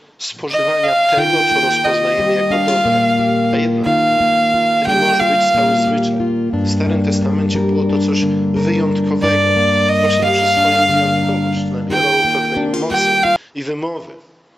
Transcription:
0.50 fiddle D#5
0.84 fiddle F5
1.17 steel-string acoustic guitar D#3 F4, fiddle G5
1.51 steel-string acoustic guitar A#3
1.84 steel-string acoustic guitar F4, fiddle D#5
2.18 steel-string acoustic guitar G3 G4
2.50 steel-string acoustic guitar D4, fiddle F5
2.68 steel-string acoustic guitar F4
2.85 steel-string acoustic guitar A#2 A#3
3.19 steel-string acoustic guitar G4
3.53 steel-string acoustic guitar F4
3.84 steel-string acoustic guitar D#3 F4, fiddle F5
4.20 steel-string acoustic guitar A#3
4.54 steel-string acoustic guitar F4
4.86 steel-string acoustic guitar G3 G4, fiddle G5
5.19 steel-string acoustic guitar F4, fiddle F5
5.54 steel-string acoustic guitar A#2 A#3
5.87 steel-string acoustic guitar G4
6.20 steel-string acoustic guitar F4
6.53 steel-string acoustic guitar G2 D4
6.87 steel-string acoustic guitar A#3
7.22 steel-string acoustic guitar D4
7.55 steel-string acoustic guitar G3 A#4
7.89 steel-string acoustic guitar D4
8.22 steel-string acoustic guitar D3 A#3
8.57 steel-string acoustic guitar A#4
8.90 steel-string acoustic guitar D4
9.22 steel-string acoustic guitar G2 D4, fiddle D5
9.56 steel-string acoustic guitar A#3
9.88 fiddle D#5
10.22 steel-string acoustic guitar G3 G4, fiddle F5
10.39 steel-string acoustic guitar A#4
10.57 steel-string acoustic guitar D4
10.89 steel-string acoustic guitar D3 A#3
11.23 steel-string acoustic guitar A#4
11.57 steel-string acoustic guitar D4
11.89 steel-string acoustic guitar D#3 F4, fiddle G5
12.25 steel-string acoustic guitar A#3
12.57 steel-string acoustic guitar D4
12.74 steel-string acoustic guitar F4
12.90 steel-string acoustic guitar G3 G4, fiddle G5
13.23 steel-string acoustic guitar F4, fiddle F5

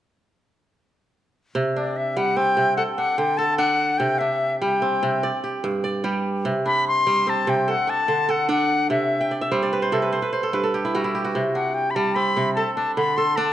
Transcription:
1.55 kora C3
1.75 kora D4, flute D5
1.97 flute E5
2.17 kora G3, flute F#5
2.36 kora C4, flute G5
2.57 kora C3
2.77 kora A4, flute F#5
2.97 kora D4, flute F#5
3.18 kora D3, flute G5
3.37 kora A4, flute A5
3.58 kora D4, flute F#5
3.98 kora C3, flute G5
4.19 kora D4, flute E5
4.60 kora G3, flute G5
4.82 kora C4
5.03 kora C3
5.23 kora D5
5.44 kora G4
5.64 kora G2
5.84 kora D5
6.04 kora G3 G4
6.45 kora C3
6.66 kora D4, flute B5
6.88 flute C6
7.07 kora G3
7.27 kora C4, flute A5
7.47 kora C3, flute G5
7.68 kora A4, flute F#5
7.87 kora D4, flute A5
8.08 kora D3
8.29 kora A4, flute F#5
8.49 kora D4, flute F#5
8.90 kora C3, flute E5
9.21 kora G5
9.31 kora D5
9.41 kora E5
9.52 kora G3 C5
9.62 kora D5
9.73 kora B4
9.82 kora C5
9.92 kora C3 A4
10.02 kora B4
10.13 kora C5
10.22 kora B4
10.33 kora C5
10.43 kora A4
10.53 kora G2 B4
10.63 kora A4
10.74 kora G4
10.85 kora E4
10.95 kora G3 F#4
11.04 kora E4
11.15 kora G4
11.24 kora F#4
11.35 kora C3
11.54 kora D4, flute F#5
11.74 flute G5
11.91 flute B5
11.95 kora G3, flute A5
12.15 kora C4, flute B5
12.37 kora C3
12.55 kora A4, flute A5
12.75 kora D4, flute A5
12.96 kora D3, flute B5
13.17 kora A4, flute C6
13.36 kora D4, flute A5

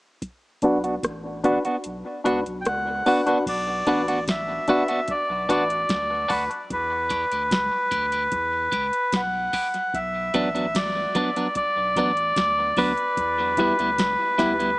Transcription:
0.22 kick, closed hi-hat
0.62 sub bass B1, clean electric guitar B3 D4 F#4, synth stab D4 F#4 B4, kick, closed hi-hat
0.84 clean electric guitar B3 D4 F#4, closed hi-hat
1.03 sub bass A1, kick, cross-stick, closed hi-hat
1.44 clean electric guitar B3 D4 F#4, synth stab D4 F#4 B4, kick, closed hi-hat
1.65 clean electric guitar B3 D4 F#4, closed hi-hat
1.84 sub bass B1, closed hi-hat
2.24 sub bass C#2, clean electric guitar B3 D4 F#4, synth stab D4 F#4 B4, closed hi-hat
2.46 sub bass B1, closed hi-hat
2.61 melodica G5
2.65 sub bass C#2, melodica F#5, cross-stick, closed hi-hat
3.06 clean electric guitar B3 D4 F#4, synth stab D4 F#4 B4, open hi-hat
3.26 clean electric guitar B3 D4 F#4, synth stab D4 F#4 B4, closed hi-hat
3.46 sub bass B1, melodica D5, kick, closed hi-hat, crash
3.87 sub bass A1, clean electric guitar B3 D4 F#4, synth stab D4 F#4 B4, kick, closed hi-hat
4.08 clean electric guitar B3 D4 F#4, closed hi-hat
4.28 melodica E5, kick, snare, closed hi-hat
4.68 clean electric guitar B3 D4 F#4, synth stab D4 F#4 B4, kick, closed hi-hat
4.88 clean electric guitar B3 D4 F#4, closed hi-hat
5.08 melodica D5, kick, closed hi-hat
5.29 sub bass B1
5.49 sub bass A1, clean electric guitar B3 D4 F#4, synth stab D4 F#4 B4, melodica D5, kick, closed hi-hat
5.70 closed hi-hat
5.89 sub bass D2, kick, snare, closed hi-hat
6.28 sub bass D2, clean electric guitar B3 D4 F#4, synth stab D4 F#4 B4, melodica B4, kick, open hi-hat
6.50 synth stab D4 F#4 B4, closed hi-hat
6.70 sub bass E2, melodica B4, kick, closed hi-hat
7.09 clean electric guitar B3 E4 G4, kick, closed hi-hat
7.32 sub bass D2, clean electric guitar B3 E4 G4, closed hi-hat
7.51 sub bass C#2, kick, snare, closed hi-hat
7.91 sub bass D2, clean electric guitar B3 E4 G4, kick, closed hi-hat
8.12 clean electric guitar B3 E4 G4, closed hi-hat
8.32 sub bass E2, kick, closed hi-hat
8.72 sub bass C#2, clean electric guitar B3 E4 G4, kick, closed hi-hat
8.93 closed hi-hat
9.12 sub bass B1, melodica F#5, kick, snare, closed hi-hat
9.53 clean electric guitar B3 E4 G4, kick, open hi-hat
9.74 closed hi-hat
9.94 sub bass B1, melodica E5, kick, closed hi-hat
10.34 sub bass A1, clean electric guitar F#3 B3 D4, kick, closed hi-hat
10.55 clean electric guitar F#3 B3 D4, closed hi-hat
10.75 melodica D5, kick, snare, closed hi-hat
11.15 clean electric guitar F#3 B3 D4, kick, closed hi-hat
11.36 clean electric guitar F#3 B3 D4, closed hi-hat
11.55 melodica D5, kick, closed hi-hat
11.77 sub bass B1
11.96 sub bass A1, clean electric guitar F#3 B3 D4, kick, closed hi-hat
12.17 closed hi-hat
12.36 sub bass D2, kick, snare, closed hi-hat
12.77 sub bass D2, clean electric guitar F#3 B3 D4, melodica B4, kick, open hi-hat
12.97 closed hi-hat
13.17 sub bass E2, kick, closed hi-hat
13.57 clean electric guitar G3 B3 E4, synth stab E4 G4 B4, kick, closed hi-hat
13.79 sub bass D2, clean electric guitar G3 B3 E4, closed hi-hat
13.98 sub bass C#2, kick, snare, closed hi-hat
14.38 sub bass D2, clean electric guitar G3 B3 E4, synth stab E4 G4 B4, kick, snare, closed hi-hat
14.59 clean electric guitar G3 B3 E4, closed hi-hat

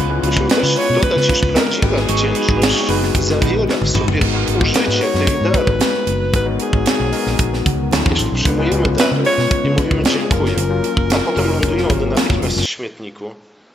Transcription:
Already playing: fingered electric bass C#2
0.09 tine electric piano G#3 B3 C#4 E4 B4
0.16 tine electric piano F4
0.22 fingered electric bass C#2, clean electric guitar C#4 F4 B4, closed hi-hat, muted conga
0.36 clean electric guitar C#4 F4 B4, kick
0.50 alto saxophone B4, snare, closed hi-hat, high conga
0.63 fingered electric bass C#3, clean electric guitar C#4 F4 B4
0.75 tine electric piano G#3 B3 C#4 F4 B4, clean electric guitar C#4 F4 B4, alto saxophone C#5, open hi-hat
0.90 fingered electric bass B2
1.03 alto saxophone B4, muted fingered electric bass stroke, kick, closed hi-hat, muted conga
1.16 fingered electric bass C#3, muted clean electric guitar stroke, snare
1.28 clean electric guitar C#4 F4 B4, kick, closed hi-hat
1.42 fingered electric bass C#2, muted clean electric guitar stroke, kick
1.55 alto saxophone A#4, muted clean electric guitar stroke, snare, closed hi-hat, high conga
1.69 muted clean electric guitar stroke
1.82 fingered electric bass G#1, tine electric piano G#3 B3 D#4 F#4 B4, alto saxophone G#4, kick, crash, high conga
1.95 muted clean electric guitar stroke, snare
2.08 fingered electric bass G#1, clean electric guitar D#4 F#4 C#5, closed hi-hat, muted conga
2.21 tine electric piano G#3 B3 D#4 F#4 B4
2.35 clean electric guitar D#4 F#4 B4, closed hi-hat, muted conga
2.48 fingered electric bass G#1, clean electric guitar D#4 F#4 B4, kick
2.62 muted clean electric guitar stroke, snare, closed hi-hat, high conga
2.75 clean electric guitar D#4 F#4 C#5
2.88 fingered electric bass F#1, tine electric piano G#3 B3 D#4 F#4 B4, clean electric guitar D#4 F#4 B4, open hi-hat
3.01 muted clean electric guitar stroke, snare
3.15 fingered electric bass F#1, kick, closed hi-hat, muted conga, low conga
3.28 muted clean electric guitar stroke, snare
3.41 fingered electric bass A#1, clean electric guitar D#4 F#4 B4, kick, closed hi-hat, low conga
3.55 muted clean electric guitar stroke
3.67 snare, high conga
3.81 fingered electric bass G#1, muted clean electric guitar stroke, high tom
3.94 fingered electric bass G#1, clean electric guitar D#4 F#4 B4, mid tom, high conga
4.08 fingered electric bass F#1, muted clean electric guitar stroke, floor tom
4.21 fingered electric bass G#1, tine electric piano G#3 B3 D#4 F#4 A#4, kick, crash, muted conga
4.34 tine electric piano G#3 B3 D#4 F#4 A#4
4.48 fingered electric bass G#1, closed hi-hat
4.61 kick
4.74 alto saxophone B4, snare, closed hi-hat, high conga
4.88 fingered electric bass G#2
5.00 tine electric piano G#3 B3 D#4 F#4 A#5, alto saxophone C#5, open hi-hat
5.14 fingered electric bass F#2, snare
5.27 muted fingered electric bass stroke, kick, closed hi-hat, muted conga
5.41 fingered electric bass G#2
5.54 alto saxophone B4, kick, closed hi-hat
5.67 fingered electric bass G#1, kick
5.80 snare, closed hi-hat, high conga
6.07 fingered electric bass F#1, closed hi-hat, high conga
6.33 fingered electric bass G#1, tine electric piano G#3 B3 D#4 F#4 A#4, alto saxophone B4, kick, closed hi-hat, muted conga
6.45 tine electric piano G#3 B3 D#4 F#4 C#5
6.60 alto saxophone G#4, closed hi-hat
6.73 fingered electric bass G#1, kick
6.86 snare, closed hi-hat, high conga
7.00 fingered electric bass B1
7.12 tine electric piano G#3 B3 D#4 F#4 A#4, open hi-hat
7.26 fingered electric bass A#1, snare
7.39 fingered electric bass A#1, kick, closed hi-hat, muted conga
7.54 snare
7.66 fingered electric bass C#2, tine electric piano F#5, kick, closed hi-hat, low conga
7.91 fingered electric bass D2, tine electric piano F#3 C4 D4 E4 A4 A5, snare, closed hi-hat, high conga
8.06 fingered electric bass E2, kick
8.18 fingered electric bass A1, tine electric piano C6, closed hi-hat, high conga
8.32 fingered electric bass B1
8.44 fingered electric bass C#2, tine electric piano G#3 B3 C#4 F4 B4, kick, closed hi-hat, muted conga
8.58 tine electric piano G#3 B3 C#4 F4 B4
8.72 fingered electric bass C#2, closed hi-hat
8.85 kick
8.98 alto saxophone B4, muted fingered electric bass stroke, snare, closed hi-hat, high conga
9.11 fingered electric bass C#3
9.24 tine electric piano G#3 B3 C#4 F4 B4, alto saxophone C#5, open hi-hat
9.38 fingered electric bass B2, snare
9.51 kick, closed hi-hat, muted conga
9.64 fingered electric bass C#3
9.78 alto saxophone B4, kick, closed hi-hat
9.91 fingered electric bass C#2, kick
10.04 alto saxophone G#4, snare, closed hi-hat, high conga
10.29 fingered electric bass F#1, tine electric piano F#3 A#3 C#4 F4 A#4, alto saxophone A#4, kick, closed hi-hat, high conga
10.46 snare
10.57 fingered electric bass F#1, closed hi-hat, muted conga
10.69 tine electric piano F#3 A#3 C#4 F4 A#4
10.84 closed hi-hat, muted conga
10.97 fingered electric bass F#1, kick
11.10 snare, closed hi-hat, high conga
11.36 fingered electric bass F1, tine electric piano F#3 A#3 C#4 F4 A#4, open hi-hat
11.63 fingered electric bass F1, kick, closed hi-hat, muted conga
11.78 snare
11.89 fingered electric bass G#1, kick, closed hi-hat, low conga
12.15 snare, closed hi-hat, high conga
12.30 fingered electric bass F#1, kick
12.42 fingered electric bass F1, open hi-hat, high conga
12.56 fingered electric bass F#1, snare

